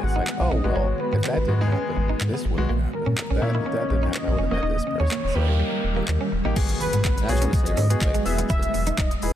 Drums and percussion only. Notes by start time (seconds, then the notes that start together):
0.27 clap
1.24 clap
2.21 clap
3.18 clap
4.14 clap
5.11 clap
6.08 clap
6.56 kick, crash, shaker
6.69 closed hi-hat, shaker
6.81 open hi-hat, shaker
6.93 closed hi-hat, shaker
7.05 kick, clap, shaker
7.18 closed hi-hat, shaker
7.29 open hi-hat, shaker
7.42 closed hi-hat, shaker
7.53 kick, shaker
7.66 closed hi-hat, shaker
7.77 open hi-hat, shaker
7.90 closed hi-hat, shaker
8.01 kick, clap, shaker
8.14 closed hi-hat, shaker
8.26 open hi-hat, shaker
8.38 closed hi-hat, shaker
8.50 kick, shaker
8.63 closed hi-hat, shaker
8.74 open hi-hat, shaker
8.87 closed hi-hat, shaker
8.98 kick, clap, shaker
9.11 closed hi-hat, shaker
9.22 open hi-hat, shaker